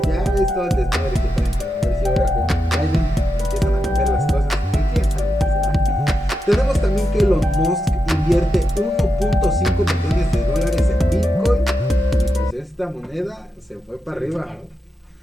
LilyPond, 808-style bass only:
\new Staff \with { instrumentName = "808-style bass" } { \clef bass \time 4/4 \key e \minor \tempo 4 = 134 e,,8 e,,8 r8 e,,8 e,16 e,,16 e,,8 e,,8 r8 | e,,8. e,,8 e,16 e,4 e,,8 e,,8. g,,16 | g,,8 b,,8. d16 g,,8. g,16 g,,8 g,,8. a,,16 | g,,8. g,,8 d16 fis,,8 r8 g,,8 g,,4 |
f,,8 f,,8 r8 f,,8 f,16 f,,16 f,,8 f,,8 r8 | f,,8. f,,8 f,16 f,4 f,,8 f,,8. a,,16 | c,8 e,8. g16 c,8. c16 c,8 c,4 | }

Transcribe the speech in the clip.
Ya ves todo el desmadre que traen, pero a ver si ahora con Biden empiezan a cambiar las cosas, que quién sabe, pues se da. Tenemos también que Elon Musk invierte 1.5 millones de dólares en Bitcoin y pues esta moneda se fue para arriba.